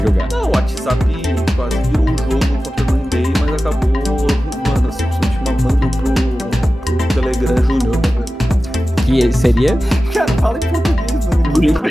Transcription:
Already playing: synth texture C4, ambient pad C4 G4 E5
0.07 analog synth bass A1, synth texture C5, kick, shaker
0.20 synth arpeggio sound A3, low woodblock
0.30 closed hi-hat, shaker
0.40 analog synth bass A1, ambient pad G5, shaker
0.54 synth arpeggio sound G3, kick, snare, shaker
0.77 synth arpeggio sound A3, closed hi-hat, shaker
0.90 analog synth bass A1, snare, mid tom, shaker
1.01 synth arpeggio sound A3, kick, shaker
1.13 synth arpeggio sound E3
1.24 analog synth bass E2, synth stab C4 E4 A4, closed hi-hat
1.37 synth arpeggio sound A3, shaker
1.48 kick, snare, shaker
1.60 analog synth bass A1
1.71 synth arpeggio sound G3, synth stab C4 E4 A4, closed hi-hat, shaker
1.84 mid tom, shaker
1.94 analog synth bass A1, synth arpeggio sound A3, kick, shaker
2.07 mid tom, low woodblock
2.18 synth arpeggio sound A3, closed hi-hat, shaker
2.31 analog synth bass A1, synth arpeggio sound E3, shaker
2.41 kick, snare, shaker
2.54 synth arpeggio sound A3
2.65 closed hi-hat, shaker
2.78 analog synth bass A1, snare, mid tom, shaker
2.88 synth arpeggio sound G3, kick, shaker
3.12 analog synth bass E2, synth arpeggio sound A3, synth stab C4 E4 A4, closed hi-hat
3.24 low woodblock, shaker
3.35 synth arpeggio sound A3, kick, snare, shaker
3.48 analog synth bass A1, synth arpeggio sound E3, low woodblock
3.59 closed hi-hat, shaker
3.71 synth arpeggio sound A3, shaker
3.82 analog synth bass A1, synth texture B4, kick, shaker
3.95 low woodblock
4.05 synth arpeggio sound G3, closed hi-hat, shaker
4.18 analog synth bass A1, shaker
4.29 synth arpeggio sound A3, kick, snare, shaker
4.52 synth arpeggio sound A3, closed hi-hat, shaker
4.65 analog synth bass A1, synth arpeggio sound E3, snare, mid tom, shaker
4.76 kick, shaker
4.88 synth arpeggio sound A3
4.99 analog synth bass E2, synth stab C4 E4 A4, closed hi-hat
5.12 shaker
5.23 synth arpeggio sound G3, kick, snare, shaker
5.35 analog synth bass A1
5.46 synth arpeggio sound A3, synth stab C4 E4 A4, closed hi-hat, shaker
5.59 mid tom, shaker
5.69 analog synth bass A1, synth arpeggio sound A3, kick, shaker
5.82 synth arpeggio sound E3, mid tom, low woodblock
5.93 closed hi-hat, shaker
6.06 analog synth bass A1, synth arpeggio sound A3, shaker
6.16 kick, snare, shaker
6.40 synth arpeggio sound G3, closed hi-hat, shaker
6.53 analog synth bass A1, snare, mid tom, shaker
6.63 synth arpeggio sound A3, kick, shaker
6.87 analog synth bass E2, closed hi-hat, low woodblock, shaker
6.99 synth arpeggio sound A3, synth stab C4 E4 A4, low woodblock, shaker
7.10 synth arpeggio sound A3, kick, snare, shaker
7.23 analog synth bass A1, synth arpeggio sound A3, low woodblock
7.34 closed hi-hat, shaker
7.46 synth arpeggio sound E3, shaker
7.57 analog synth bass A1, synth arpeggio sound A3, synth texture E4 E5, kick, shaker
7.70 low woodblock
7.80 synth arpeggio sound B3, closed hi-hat, shaker
7.90 analog synth bass A1, synth arpeggio sound E3, ambient pad E5, shaker
8.04 kick, snare, shaker
8.17 synth arpeggio sound A3
8.27 closed hi-hat, shaker
8.40 analog synth bass A1, snare, mid tom, shaker
8.51 synth arpeggio sound G3, kick, shaker
8.74 analog synth bass E2, synth arpeggio sound A3, synth stab C4 E4 A4, closed hi-hat
8.87 shaker
8.97 synth arpeggio sound B3, kick, snare, shaker
9.10 analog synth bass A1, synth arpeggio sound E3
9.21 synth stab C4 E4 A4, closed hi-hat, shaker
9.34 synth arpeggio sound A3, mid tom, shaker
9.44 analog synth bass A1, kick, shaker
9.57 mid tom, low woodblock
9.68 synth arpeggio sound G3, closed hi-hat, shaker
9.81 analog synth bass A1, shaker
9.91 synth arpeggio sound A3, kick, snare, shaker
10.15 synth arpeggio sound B3, closed hi-hat, shaker
10.27 analog synth bass A1, synth arpeggio sound E3, snare, mid tom, shaker
10.38 kick, shaker
10.51 synth arpeggio sound A3
10.62 analog synth bass E2, synth stab C4 E4 A4, closed hi-hat
10.74 low woodblock, shaker
10.85 synth arpeggio sound G3, kick, snare, shaker
10.98 analog synth bass A1, low woodblock
11.09 synth arpeggio sound A3, closed hi-hat, shaker
11.21 shaker
11.32 analog synth bass A1, synth arpeggio sound B3, synth texture G4, kick, shaker
11.45 synth arpeggio sound E3, low woodblock
11.55 closed hi-hat, shaker
11.68 analog synth bass A1, synth arpeggio sound A3, shaker

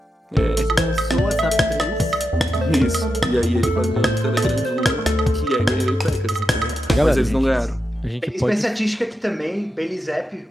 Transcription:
0.37 acid bass A1, synth pluck A3, soft synth lead A4, kick
0.57 synth pluck A3, closed hi-hat
0.70 synth pluck A4, high woodblock
0.78 synth pluck E3, soft synth lead C5, kick, cross-stick, closed hi-hat
0.98 closed hi-hat, high woodblock
1.11 synth pluck C4, cross-stick
1.18 synth pluck A2, soft synth lead D5, kick
1.31 synth pluck A3, closed hi-hat
1.39 synth pluck A3, soft synth lead E5, high woodblock
1.51 synth pluck A4, closed hi-hat
1.59 synth pluck A3, kick, cross-stick
1.72 closed hi-hat
1.80 synth pluck A3, soft synth lead D5, cross-stick, high woodblock
1.92 synth pluck A4
2.00 acid bass C2, synth pluck E3, kick, closed hi-hat
2.13 high woodblock
2.21 closed hi-hat
2.33 acid bass E2, synth pluck C4
2.41 synth pluck A2, kick, cross-stick, closed hi-hat
2.48 closed hi-hat
2.53 synth pluck A3, closed hi-hat, high woodblock
2.61 synth pluck A3, soft synth lead C5
2.74 synth pluck A4, cross-stick, closed hi-hat
2.81 synth pluck A3, soft synth lead A#4, kick
2.94 closed hi-hat, high woodblock
3.02 acid bass C2, synth pluck A3
3.15 synth pluck A4, closed hi-hat
3.22 synth pluck E3, kick, cross-stick, high woodblock
3.43 acid bass F2, closed hi-hat
3.55 synth pluck C4
3.63 synth pluck A2, soft synth lead A4, synth texture C5, kick, closed hi-hat, high woodblock
3.76 synth pluck A3
3.84 synth pluck A3, closed hi-hat
3.96 acid bass A2, synth pluck A4
4.04 synth pluck A3, soft synth lead C5, kick, cross-stick, high woodblock
4.17 closed hi-hat
4.24 synth pluck A3
4.37 synth pluck A4, cross-stick, closed hi-hat, high woodblock
4.42 synth pluck E3, soft synth lead D5, kick, closed hi-hat
4.49 closed hi-hat
4.58 closed hi-hat
4.65 soft synth lead C5
4.78 synth pluck C4, high woodblock
4.83 synth pluck A2, soft synth lead A#4, kick, cross-stick, closed hi-hat, high woodblock
4.90 high woodblock
4.98 synth pluck A3
5.06 acid bass D2, synth pluck A3, soft synth lead A4, cross-stick, closed hi-hat
5.19 synth pluck A4, high woodblock
5.26 kick, closed hi-hat
5.47 high woodblock
5.51 high woodblock
5.54 high woodblock
5.60 acid bass G2
5.67 kick, cross-stick
5.80 closed hi-hat
5.88 high woodblock
6.01 cross-stick, closed hi-hat
6.06 kick, closed hi-hat
6.08 closed hi-hat
6.13 closed hi-hat
6.15 closed hi-hat
6.29 closed hi-hat, high woodblock
6.35 high woodblock
6.42 high woodblock
6.49 acid bass D2, kick, cross-stick, closed hi-hat
6.62 high woodblock
6.69 closed hi-hat
6.76 closed hi-hat
6.83 closed hi-hat
6.90 acid bass A1, synth pluck A3, kick, snare, open hi-hat

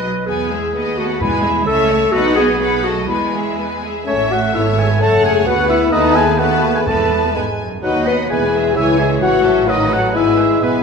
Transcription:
Already playing: clarinet B4
0.04 cello section F#3
0.26 double bass section E2, viola section B3, clarinet G#4, violin section B4 G#5
0.51 viola section G#3, violin section G#4 E5
0.74 double bass section D#2, cello section B3, viola section B3, violin section B4 D#5
0.97 viola section A3, clarinet F#4, violin section A4 F#5
1.20 double bass section E2, timpani E2, cello section G#3, viola section B3, clarinet E4, violin section B4 G#5
1.44 viola section G#3, violin section G#4 E5
1.66 double bass section C#2, cello section A3, viola section C#4, clarinet A4, violin section C#5 E5
1.90 viola section A3, violin section C#5 E5
2.12 double bass section B1, cello section B3, viola section D#4, clarinet F#4, violin section B4 F#5
2.35 viola section B3, violin section F#4 D#5, clarinet G#4
2.60 cello section F#3, viola section B3, violin section B4 F#5
2.83 viola section A3, clarinet F#4, violin section A4 D#5
3.08 double bass section E2, cello section G#3, viola section B3, clarinet E4, violin section B4 G#5
3.33 viola section G#3, violin section G#4 E5
3.57 viola section B3, violin section B4 G#5
3.82 viola section G#3, violin section G#4 E5
4.05 double bass section A1, cello section A2, viola section A3, bassoon A3, french horn section C#4, clarinet A4, oboe C#5, violin section E5
4.31 french horn section F#4, oboe F#5
4.54 double bass section G#1, cello section G#2, bassoon A3, viola section B3, french horn section E4, clarinet A4, violin section C#5 E5, oboe E5
4.76 french horn section G#4, oboe G#5
5.00 double bass section F#1, cello section F#2, bassoon A3, viola section A3, french horn section A4, clarinet C#5, violin section C#5 F#5, oboe A5
5.23 french horn section G#4, oboe G#5
5.46 cello section D2, double bass section D2, bassoon B3, viola section B3, french horn section F#4, violin section B4 F#5, clarinet B4, oboe F#5
5.69 french horn section E4, oboe E5
5.91 cello section D#2, double bass section D#2, bassoon A3, viola section B3, french horn section D#4, violin section B4 A5, clarinet B4, oboe D#5
6.15 french horn section G#4, oboe G#5
6.39 bassoon A3, viola section B3, french horn section F#4, clarinet B4, violin section B4 A5, oboe F#5
6.75 french horn section G#4, oboe G#5
6.87 double bass section E1, timpani E2, cello section E2, bassoon A3, viola section B3, french horn section A4, clarinet B4, violin section B4 A5, oboe A5
7.34 cello section G#2, bassoon G#3, viola section B3, violin section B4 G#5, clarinet B4
7.59 cello section F#2
7.83 cello section D#2, double bass section D#2, bassoon F#3, viola section D#4, french horn section F#4, clarinet B4, violin section B4 D#5, oboe F#5
8.06 viola section B3, french horn section B4, violin section D#5 F#5, oboe B5
8.30 double bass section E1, cello section E2, bassoon E3, viola section B3, french horn section G#4, violin section B4 G#5, oboe G#5
8.53 viola section G#3, violin section G#4 E5
8.76 double bass section C#2, cello section C#2, viola section E3, french horn section E4, clarinet C#5, violin section C#5 G#5, oboe E5
8.99 viola section G#3, french horn section G#4, violin section G#4 E5, oboe G#5
9.21 double bass section A1, cello section A2, viola section E3, french horn section F#4, violin section C#5 F#5, oboe F#5
9.44 viola section F#3, violin section A4 E5
9.67 viola section D#3, bassoon F#3, french horn section D#4, clarinet B4, violin section B4 D#5, oboe D#5
9.90 viola section F#3, french horn section F#4, violin section A4 F#5, oboe F#5
10.14 double bass section G#1, cello section G#2, bassoon G#3, viola section B3, french horn section E4, violin section B4 G#5, oboe E5
10.38 viola section G#3, violin section G#4 E5
10.62 double bass section B1, cello section B2, viola section B3, french horn section B3, violin section B4 G#5, oboe B4, clarinet E5

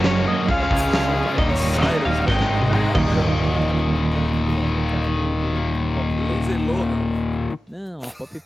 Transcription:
Already playing: picked electric bass F#1, clean electric guitar F#2 A#3
0.03 distorted electric guitar F#3 A#3 C#4 F#4, clean electric guitar C#5, snare, open hi-hat
0.26 distorted electric guitar F#3 A#3 C#4 F#4, clean electric guitar D#5
0.48 picked electric bass C#2, distorted electric guitar C#3 G#3 C#4 F4 G#4, clean electric guitar F5, kick, open hi-hat
0.63 clean electric guitar F5
0.70 picked electric bass C#2, distorted electric guitar C#4 F4 G#4, kick
0.92 distorted electric guitar C#3 G#3 C#4 F4 G#4, clean electric guitar F5, snare, open hi-hat
1.15 clean electric guitar G#4
1.37 picked electric bass D#1, distorted electric guitar D#2 A#2 D#3 G3 A#3 D#4, clean electric guitar D#5, kick, open hi-hat
1.50 clean electric guitar C#5
1.60 distorted electric guitar D#3 G3 A#3 D#4
1.72 snare
1.82 distorted electric guitar D#3 G3 A#3 D#4, clean electric guitar D#5, snare, open hi-hat
2.04 picked electric bass D#1, distorted electric guitar D#3 G3 A#3 D#4, clean electric guitar F5
2.26 picked electric bass G#1, distorted electric guitar G#2 D#3 G#3 C4 D#4, clean electric guitar G5, kick, snare
2.40 snare
2.49 picked electric bass G#1, distorted electric guitar G#3 C4 D#4
2.62 high tom
2.72 distorted electric guitar G#2 D#3 G#3 C4 D#4, mid tom
2.93 picked electric bass D#1, distorted electric guitar D#2 A#2, clean electric guitar G3 A#3 D#4 D#5, kick, crash
2.97 distorted electric guitar D#3

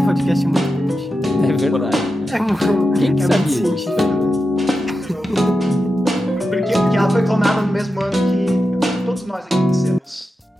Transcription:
Already playing: tine electric piano C#3 F#3 B3 C#4
0.20 upright bass G1, kick, shaker
0.54 upright bass F#1, tine electric piano B3 G4, snare, closed hi-hat
0.77 tine electric piano C#4 A4
0.89 upright bass E1, tine electric piano D#4 B4, shaker
1.11 upright bass F#1, tine electric piano B3 G4
1.23 upright bass G#1, tine electric piano D#3 G#3 C#4 F#4, kick, closed hi-hat
1.58 closed hi-hat, shaker
1.92 snare, closed hi-hat
2.27 closed hi-hat, shaker
2.49 kick
2.60 tine electric piano D#3 G#3 C#4 F#4, kick, closed hi-hat
2.95 upright bass F#1, shaker
3.31 snare, closed hi-hat
3.53 tine electric piano B3 G#4
3.64 tine electric piano D#4 B4, shaker
3.87 tine electric piano F#4 D#5
3.98 upright bass D#2, tine electric piano D#3 G#3 C#4 F#4, kick, closed hi-hat
4.33 shaker
4.58 snare
4.67 snare, closed hi-hat
5.02 shaker
5.24 kick
5.36 upright bass D2, tine electric piano F#3 B3 E4 G#4, kick, closed hi-hat
5.60 snare
5.71 upright bass C2, shaker
6.06 tine electric piano D4 B4, snare, closed hi-hat
6.28 tine electric piano E4 C5
6.40 upright bass B1, tine electric piano F#4 D5, shaker
6.63 tine electric piano G#4 E5
6.74 upright bass C#2, tine electric piano F#3 B3 E4 G#4, kick, closed hi-hat
7.10 closed hi-hat, shaker
7.44 snare, closed hi-hat
7.79 shaker
8.01 kick
8.12 tine electric piano F#3 B3 E4 B4, kick, closed hi-hat
8.47 upright bass B1, shaker
8.82 snare, closed hi-hat
9.17 shaker
9.51 upright bass C#2, tine electric piano F#3 B3 E4 F#4, closed hi-hat
9.85 shaker

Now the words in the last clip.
podcast é muito cult. É verdade, mano. É, Quem que é sabia muito disso daí, velho? né? Porque, porque ela foi clonada no mesmo ano que. Que todos nós aqui nascemos.